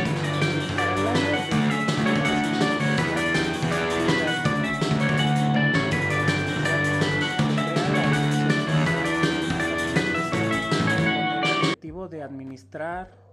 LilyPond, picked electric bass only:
\new Staff \with { instrumentName = "Picked electric bass" } { \clef bass \time 4/4 \key d \major \tempo 4 = 164 g,,4.~ g,,16 g,,2 r16 | d,8 r8. d,8 d,16 d,4. d,8 | e,4.~ e,16 e,2 r16 | d,8 r8. d,8 d,16 d,4. a,,8 |
g,,4.~ g,,16 g,,2 r16 | d,8 r8. d,8 d,16 d,4. ees,8 | e,4.~ e,16 e,2 r16 | a,,8 r8. a,,8 a,,16 r2 | }